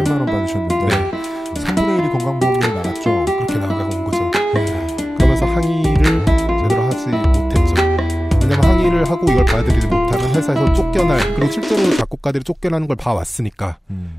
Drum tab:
HH |x-----------x-----x-----x--------x-----x--x-----|x-----------x-----x-----x-----x--x--------x-----|x-----------x-----x-----x--------x-----x--x-----|x-----------x-----x-----x-----x--x--------x-----|
CP |------------------------x--------------------x--|------------------------x-----------------------|------------------------x-----------------------|------------------------x-----------------------|
SD |------------------------------------------------|------------------------------------------------|------------------------------r-----------------|------------------------------------------------|
BD |------------------------------------------------|------------------------------------------------|------------------------------------------------|o--------------------o--------o-----------------|

HH |x-----------x-----x-----x--------x-----x--x-----|x-----------x-----x-----x-----x--x--------x-----|x-----------x-----x-----x--------x-----x--x-----|
CP |------------------------x--------------------x--|------------------------x-----------------------|------------------------x-----------------------|
SD |------------------------------r-----------------|------------------------------------------------|------------------------------r-----o-o-o-o-o---|
BD |---------o--------o--------------------o--------|o--------------------o--------o-----------------|---------o--------------------------------------|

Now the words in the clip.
60만 원 받으셨는데 네. 3분의 1이 건강 보험료로 나갔죠. 그렇게 나가고 온 거죠. 예. 그러면서 항의를 제대로 하지 못했죠. 왜냐면 항의를 하고 이걸 받아들이지 못하면 회사에서 쫓겨날 그리고 실제로 작곡가들이 쫓겨나는 걸 봐왔으니까 음.